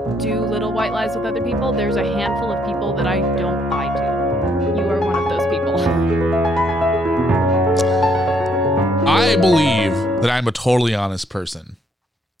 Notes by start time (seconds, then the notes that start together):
0.06 A#1
0.18 C#4
0.30 F4
0.42 C#5
0.55 F4
0.67 F5
0.79 C#6
0.92 F5
1.04 C#5
1.16 F4
1.28 C#4
1.40 F2
1.52 C#2
1.63 C#4
1.75 F4
1.89 A#4
2.01 C#5
2.13 F5
2.26 A#5
2.38 F5
2.50 C#5
2.62 F4
2.74 C#4
2.87 C#3
2.98 C#2
3.11 C#4
3.23 F4
3.36 C#5
3.48 F4
3.59 F5
3.72 C#6
3.83 F5
3.95 C#5
4.07 F4
4.19 C#4
4.31 G#2
4.43 F2
4.54 C#4
4.66 G#4
4.78 C#5
4.90 G#4
5.02 G#5
5.14 C#6
5.26 G#5
5.39 C#5
5.50 G#4
5.62 C#4
5.74 F3
5.86 E2
5.97 E4
6.10 G#4
6.21 B4
6.32 E5
6.45 G#5
6.56 B5
6.69 G#5
6.81 E5
6.93 G#4
7.05 E4
7.17 B2
7.29 F#2
7.42 C#4
7.54 F#4
7.66 A4
7.79 C#5
7.91 F#5
8.03 A5
8.15 F#5
8.28 C#5
8.40 F#4
8.52 C#4
8.65 C#3
8.77 G2
8.89 C#4
9.02 E4
9.15 A#4
9.27 C#5
9.40 E5
9.53 A#5
9.66 E5
9.78 C#5
9.91 E4
10.04 C#4
10.17 G3